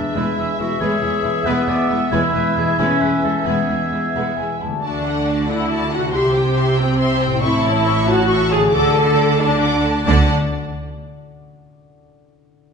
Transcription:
Already playing: harp E3 E4 G#4, trombone section E3 G#3, french horn section B3 B4, clarinet D4, trumpet E5, violin section E5
0.15 double bass section E1, cello section E2, viola section G#3, clarinet E4, violin section B4, oboe E5, harp E5
0.37 double bass section E1, cello section E2, viola section G#3, violin section G#4, harp G#5
0.59 double bass section E1, cello section E2, viola section G#3, violin section E4, clarinet F#4, harp E5
0.80 double bass section E1, cello section E2, harp E3, viola section G#3, clarinet G#4, violin section B4, oboe C#5
1.01 double bass section E1, cello section E2, viola section G#3, harp E4, violin section G#4
1.23 double bass section E1, cello section E2, viola section G#3, violin section E4, harp G#4
1.45 double bass section E1, cello section E2, viola section G#3, clarinet B3, violin section B4, oboe B4, harp E5
1.67 double bass section E1, cello section E2, viola section G#3, violin section G#4, oboe D5, harp G#5
1.89 double bass section E1, cello section E2, viola section G#3, violin section E4, oboe E5, harp E5
2.11 double bass section E1, cello section E2, harp E3, viola section G#3, clarinet E4, violin section B4, oboe C#5
2.33 double bass section E1, cello section E2, viola section G#3, harp E4, violin section G#4, oboe B4
2.56 double bass section E1, cello section E2, viola section G#3, violin section E4, harp G#4, oboe G#4
2.78 double bass section E1, cello section E2, viola section G#3, clarinet C#4, violin section B4, oboe C#5, harp E5
3.01 double bass section E1, cello section E2, viola section G#3, violin section G#4, oboe B4, harp G#5
3.23 double bass section E1, cello section E2, viola section G#3, violin section E4, oboe A4, harp E5
3.45 double bass section E1, cello section E2, harp E3, viola section G#3, clarinet B3, oboe G#4, violin section B4
3.69 double bass section E1, cello section E2, viola section G#3, harp E4, violin section G#4
3.92 double bass section E1, cello section E2, viola section G#3, violin section E4, harp G#4
4.14 double bass section E1, cello section E2, viola section G#3, violin section B4, harp E5, flute section F#5
4.37 double bass section E1, cello section E2, viola section G#3, violin section G#4, flute section G#5, harp G#5
4.60 double bass section E1, cello section E2, viola section G#3, violin section E4, harp E5, flute section A5
4.66 harp D3
4.70 harp A3
4.75 harp F#4
4.79 french horn section D4, harp D5
4.83 double bass section D2, cello section D3, viola section D4, violin section F#4 D5 A5
5.06 violin section A4 F#5
5.27 violin section F#4 D5 A5
5.48 french horn section E4, viola section E4, violin section A4 F#5
5.70 violin section F#4 D5 A5
5.92 french horn section F#4, viola section F#4, violin section A4 F#5
5.97 harp C3
6.01 harp C4
6.06 harp E4
6.11 double bass section C2, cello section C3, violin section G4 E5 C6, french horn section G4, harp E5
6.15 viola section G4
6.34 violin section C5 G5
6.57 violin section G4 E5 C6
6.76 french horn section C4, violin section C5 G5
6.80 viola section C4
6.99 violin section G4 E5 C6
7.20 violin section C5 G5
7.26 harp A2
7.30 harp C#4
7.35 harp E4
7.39 french horn section E4, harp E5, violin section C#6
7.43 double bass section A1, cello section A2, viola section E4, violin section A4 E5
7.62 violin section C#5 A5
7.86 violin section A4 E5 C#6
8.07 viola section F#4, french horn section F#4, violin section C#5 A5
8.29 violin section A4 E5 C#6
8.50 french horn section G#4, viola section G#4, violin section C#5 A5
8.56 harp D3
8.60 harp D4
8.65 harp F#4
8.69 cello section D3, french horn section A4, harp D5, violin section D6
8.73 double bass section D2, viola section A4, violin section A4 F#5
8.94 violin section D5 A5
9.16 violin section A4 F#5 D6
9.38 french horn section D4, viola section D4, violin section D5 A5
9.61 violin section A4 F#5 D6
9.84 violin section D5 A5
10.03 harp D3 D4, violin section D5 F#5 A5
10.08 double bass section D2, cello section D3, french horn section D4, viola section D4, harp F#4 D5
10.13 harp F#5

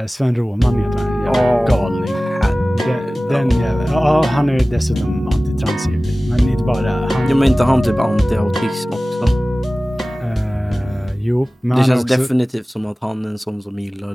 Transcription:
0.59 fingered electric bass G#1, tine electric piano D#3 G#3 A#3 B3 F#4, kick, closed hi-hat
0.65 flugelhorn G#4
0.98 closed hi-hat
1.34 clean electric guitar B3 F#4 A#4, cross-stick, closed hi-hat
1.66 tine electric piano A#2 E3 G#3
1.70 fingered electric bass F#1, tine electric piano C#4 F#4, flugelhorn A#4, kick, closed hi-hat
2.07 flugelhorn C#5, closed hi-hat
2.42 fingered electric bass F#1, flugelhorn B4, kick, closed hi-hat
2.60 fingered electric bass F#2
2.77 clean electric guitar A#3 E4 G#4, flugelhorn A#4, cross-stick, closed hi-hat
3.15 flugelhorn B4, closed hi-hat
3.47 fingered electric bass B1, tine electric piano D#3 F#3 A#3, flugelhorn A#4, kick, closed hi-hat
3.53 tine electric piano B3 F#4
3.87 flugelhorn F#4, closed hi-hat
4.22 clean electric guitar A#3 D#4 F#4, cross-stick, closed hi-hat
4.59 muted fingered electric bass stroke, kick, closed hi-hat
4.76 fingered electric bass D#2, cross-stick
4.91 fingered electric bass C#2, tine electric piano D#3 G#3 B3
4.96 tine electric piano C#4 F4, closed hi-hat
5.04 tine electric piano F#4
5.31 fingered electric bass C#2, kick, closed hi-hat
5.66 clean electric guitar B3 D#4 F#4, cross-stick, closed hi-hat
5.85 fingered electric bass E2
6.02 fingered electric bass G1, open hi-hat
6.38 fingered electric bass G#1, tine electric piano D#3 G#3 A#3 B3 F#4, kick, closed hi-hat
6.42 flugelhorn A#4
6.74 closed hi-hat
7.10 clean electric guitar B3 F#4 A#4, cross-stick, closed hi-hat
7.28 closed hi-hat
7.44 fingered electric bass F#1, tine electric piano A#2 E3 G#3, kick, closed hi-hat
7.49 tine electric piano C#4 F#4, flugelhorn D#5
7.65 cross-stick
7.83 flugelhorn C#5, closed hi-hat
8.19 fingered electric bass F#1, flugelhorn B4, kick, closed hi-hat
8.37 fingered electric bass F#2
8.53 clean electric guitar E4 G#4 A#4, flugelhorn A#4, cross-stick, closed hi-hat
8.91 flugelhorn B4, open hi-hat
9.24 fingered electric bass B1, tine electric piano D#3 F#3, kick, closed hi-hat
9.29 tine electric piano B3 F#4
9.63 flugelhorn D#5, closed hi-hat
9.99 clean electric guitar A#3 D#4 F#4, cross-stick, closed hi-hat
10.36 muted fingered electric bass stroke, kick, closed hi-hat
10.54 fingered electric bass D#2
10.69 fingered electric bass C#2, tine electric piano D#3 G#3 B3 C#4 F#4, kick, closed hi-hat
11.08 fingered electric bass C#2, kick, closed hi-hat
11.42 fingered electric bass F#1, tine electric piano E3 G#3 A#3 C#4 F#4, clean electric guitar A#3 E4 G#4, snare
11.62 fingered electric bass G#1, high tom
11.80 fingered electric bass F1, mid tom
11.98 floor tom

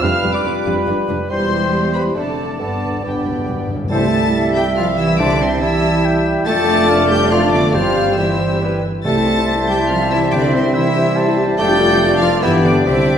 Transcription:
0.01 double bass section F1, cello section F2, french horn section G3 F4, bassoon G3, viola section G3 D4, violin section F4 B4 F6, trumpet section B4, oboe B4, clarinet F5, flute F6
0.23 double bass section F1, cello section F2, viola section G3 D4, violin section F4 B4
0.34 clarinet D5, flute D6, violin section D6
0.44 double bass section F1, cello section F2, viola section G3 D4, violin section F4 B4
0.66 double bass section F1, cello section F2, viola section G3 D4, violin section F4 B4
0.87 double bass section F1, cello section F2, viola section G3 D4, violin section F4 B4
1.08 double bass section F1, cello section F2, viola section G3 D4, violin section F4 B4
1.30 double bass section E1, cello section E2, viola section G3 E4, french horn section G3 E4, bassoon G3, violin section G4 C5 C6, oboe C5, trumpet section C5, clarinet C5, flute C6
1.94 clarinet B4, violin section B5, flute B5
2.15 double bass section F1, cello section F2, viola section D3 D4, bassoon A3, french horn section A3 D4, violin section A4 D5 A5, clarinet A4, trumpet section D5, oboe D5, flute A5
2.59 double bass section G1, cello section G2, timpani G2, viola section D3 D4, bassoon B3, french horn section B3 D4, clarinet A4, violin section B4 D5 A5, trumpet section D5, oboe D5, flute A5
2.68 timpani G2
2.76 timpani G2
2.84 timpani G2
2.92 timpani G2
2.99 timpani G2
3.04 cello section G2, timpani G2, viola section D3 D4, bassoon B3, french horn section B3 D4, clarinet G4, violin section B4 D5 G5, trumpet section D5, oboe D5, flute G5
3.15 timpani G2
3.23 timpani G2, cello section A2
3.29 timpani G2
3.38 timpani G2
3.46 timpani G2, cello section B2
3.53 timpani G2
3.61 timpani G2
3.68 timpani G2, cello section G2
3.76 timpani G2
3.84 timpani G2
3.91 double bass section C2, timpani C3, bassoon G3, french horn section G3 E4, viola section G3 E4, cello section A3, clarinet A4, trumpet section C5, flute E5, oboe E5, violin section A5 A6
4.56 cello section G3, clarinet G4, violin section G5 G6
4.77 cello section F3, clarinet F4, violin section F5 F6
4.98 cello section E3, clarinet E4, violin section E5 E6
5.19 timpani C3, cello section D3, viola section G3 E4, bassoon G3, french horn section G3 E4, clarinet D4, trumpet section C5, violin section D5 D6, flute E5, oboe A5
5.40 cello section C3, clarinet C4, violin section C5 C6
5.61 cello section E3, bassoon G3, viola section G3 E4, clarinet E4, violin section E5 E6, flute E5
6.05 oboe G5
6.46 double bass section F1, french horn section A3 F4, cello section A3, viola section A3 D4, bassoon A3, clarinet A4, trumpet section D5, flute D5, violin section A5 A6
6.89 oboe F5
7.09 cello section G3, clarinet G4, violin section G5 G6
7.31 cello section F3, viola section A3 D4, bassoon A3, french horn section A3 F4, clarinet F4, trumpet section D5, flute D5, violin section F5 F6, oboe A5
7.53 cello section D3, viola section B3, clarinet D4, violin section D5 D6
7.74 double bass section G1, timpani G2, cello section F3, bassoon G3, french horn section G3 G4, viola section C4 G4, clarinet F4, trumpet section C5, flute C5, violin section F5 F6, oboe G5
8.18 cello section E3, bassoon G3, french horn section G3 G4, viola section C4 G4, clarinet E4, trumpet section C5, flute C5, violin section E5 E6
8.61 bassoon G3, french horn section G3 G4, viola section B3 G4, flute B4, trumpet section B4
9.05 double bass section C2, timpani C3, bassoon G3, french horn section G3 E4, cello section A3, viola section C4 G4, clarinet A4, trumpet section C5, oboe E5, flute E5, violin section A5 A6
9.15 viola section E4 C5
9.26 viola section C4 G4
9.37 viola section E4 C5
9.47 viola section C4 G4, oboe A5
9.57 viola section E4 C5
9.68 cello section G3, viola section C4 G4, clarinet G4, violin section G5 G6
9.80 viola section E4 C5
9.90 cello section F3, viola section C4 G4, clarinet F4, violin section F5 F6
10.01 viola section E4 C5
10.11 cello section E3, viola section C4 G4, clarinet E4, violin section E5 E6
10.22 viola section E4 C5
10.32 timpani C3, cello section D3, viola section C4 G4, clarinet D4, violin section D5 D6, oboe G5
10.43 viola section E4 C5
10.54 cello section C3, clarinet C4, viola section C4 G4, violin section C5 C6
10.65 viola section E4 C5
10.74 cello section E3, viola section C4 G4, clarinet E4, oboe E5, violin section E5 E6
10.85 viola section E4 C5
10.96 viola section C4 G4
11.06 viola section E4 C5
11.16 viola section C4 G4, oboe A5
11.27 viola section E4 C5
11.37 viola section C4 G4
11.47 viola section E4 C5
11.58 double bass section F1, cello section G3, french horn section A3 F4, bassoon A3, viola section F4 A4, clarinet G4, flute D5, trumpet section D5, violin section G5 G6
11.69 viola section D4 F4
11.79 viola section F4 A4
11.89 viola section D4 F4
12.00 viola section F4 A4
12.10 viola section D4 F4
12.21 cello section F3, viola section F4 A4, clarinet F4, violin section F5 F6
12.31 viola section D4 F4
12.42 double bass section G1, cello section E3, viola section B3 B4, bassoon B3, french horn section B3 G4, clarinet E4, flute D5, trumpet section D5, violin section E5 E6, oboe G5
12.53 viola section D4 D5
12.64 cello section D3, viola section B3 B4, clarinet D4, violin section D5 D6
12.75 viola section D4 D5
12.85 double bass section C2, timpani C3, cello section D3, bassoon C4, french horn section C4 G4, clarinet D4, viola section G4 C5, violin section D5 D6, flute E5, trumpet section E5, oboe G5
12.97 viola section E4 E5
13.07 viola section G4 C5

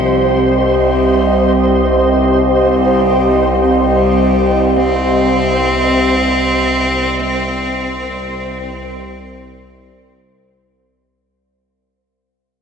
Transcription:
Already playing: synth drone C2, cello F3, analog synth pad C4 G4 D#5, synth texture C5
0.49 cello G3
2.62 cello G3
3.69 cello G3
4.77 cello C4

